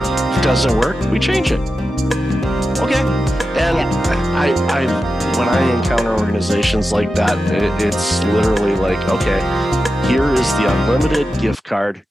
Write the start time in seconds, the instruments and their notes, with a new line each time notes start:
Already playing: fretless electric bass C2, analog synth pad C3 C4 D#4 G4 A#4, harmonium G3 C4 F4 A#4 D#5
0.03 nylon-string guitar C4, open hi-hat, shaker
0.17 open hi-hat, shaker
0.36 fretless electric bass C2, nylon-string guitar F3, high bongo, low conga, shaker
0.50 high conga
0.56 analog synth pad D6
0.67 nylon-string guitar F3, harmonium G3 C4 F4 A#4 D#5, kick, open hi-hat, high bongo, low conga, shaker
0.82 cross-stick, open hi-hat, shaker
1.01 fretless electric bass C2, nylon-string guitar G3, high conga, shaker
1.14 high bongo
1.33 nylon-string guitar C4, shaker
1.46 fretless electric bass C2, kick, open hi-hat, shaker
1.66 shaker
1.78 nylon-string guitar G3, high conga
1.97 fretless electric bass C2, shaker
2.10 nylon-string guitar D#3, cross-stick, open hi-hat, shaker
2.29 high conga, low conga, shaker
2.42 fretless electric bass C2, harmonium G3 C4 F4 A#4 D#5, nylon-string guitar G3, kick, high bongo, low conga
2.62 open hi-hat, high conga, shaker
2.73 harmonium G3 C4 F4 A#4 D#5, nylon-string guitar C4, open hi-hat, high bongo, shaker
2.94 fretless electric bass C2, shaker
3.07 nylon-string guitar G3, low conga
3.26 kick, open hi-hat, high bongo, shaker
3.40 nylon-string guitar F3, cross-stick, open hi-hat, shaker
3.59 fretless electric bass C2, kick, shaker
3.70 harmonium G3 C4 F4 A#4 D#5, nylon-string guitar F4, high bongo
3.91 low conga, shaker
4.04 fretless electric bass F2, nylon-string guitar F3, analog synth pad F3, kick, open hi-hat, shaker
4.24 shaker
4.56 fretless electric bass F2, nylon-string guitar F4, shaker
4.61 analog synth pad G4
4.69 cross-stick, open hi-hat, shaker
4.88 nylon-string guitar D#4, high conga, low conga, shaker
4.99 fretless electric bass F2, harmonium G3 C4 F4 A#4, kick
5.03 harmonium D#5
5.20 nylon-string guitar D#3, open hi-hat, high conga, shaker
5.34 open hi-hat, shaker
5.53 fretless electric bass F2, nylon-string guitar F3, high bongo, low conga, shaker
5.63 analog synth pad D#5, high conga
5.84 nylon-string guitar F3, harmonium G3 C4 F4 A#4 D#5, kick, open hi-hat, high bongo, low conga, shaker
5.98 cross-stick, open hi-hat, shaker
6.17 fretless electric bass F2, nylon-string guitar G#3, high conga, shaker
6.30 high bongo
6.50 nylon-string guitar C4, shaker
6.63 fretless electric bass F2, kick, open hi-hat, shaker
6.83 shaker
6.95 nylon-string guitar G#3, high conga
7.14 fretless electric bass F2, shaker
7.27 nylon-string guitar D#3, cross-stick, open hi-hat, shaker
7.46 high conga, low conga, shaker
7.58 fretless electric bass F2, harmonium G3 C4 F4 A#4 D#5, nylon-string guitar G3, kick
7.79 open hi-hat, shaker
7.90 harmonium C4 F4 G4 A#4 D#5, nylon-string guitar C4, open hi-hat, high bongo, shaker
8.11 fretless electric bass F2, shaker
8.24 nylon-string guitar G#3, low conga
8.43 kick, open hi-hat, high bongo, shaker
8.56 nylon-string guitar F3, cross-stick, open hi-hat, shaker
8.75 fretless electric bass F2, kick, shaker
8.87 harmonium C4 F4 G4 A#4, nylon-string guitar F4, high bongo
8.91 harmonium D#5
9.08 low conga, shaker
9.20 fretless electric bass C2, analog synth pad C3, nylon-string guitar F3, kick, open hi-hat, shaker
9.40 shaker
9.69 fretless electric bass C2, nylon-string guitar F4, analog synth pad D6, shaker
9.80 analog synth pad D#4 A#4
9.85 cross-stick, open hi-hat, shaker
10.04 nylon-string guitar D#4, high conga, low conga, shaker
10.15 fretless electric bass C2, harmonium G3 C4 F4 A#4 D#5, kick
10.36 nylon-string guitar D#3, open hi-hat, high conga, shaker
10.50 open hi-hat, shaker
10.68 fretless electric bass C2, nylon-string guitar F3, high bongo, low conga, shaker
10.83 high conga
11.00 nylon-string guitar F3, harmonium G3 C4 F4 A#4 D#5, kick, open hi-hat, high bongo, low conga, shaker
11.14 cross-stick, open hi-hat, shaker
11.33 fretless electric bass C2, nylon-string guitar G3, high conga, shaker
11.47 high bongo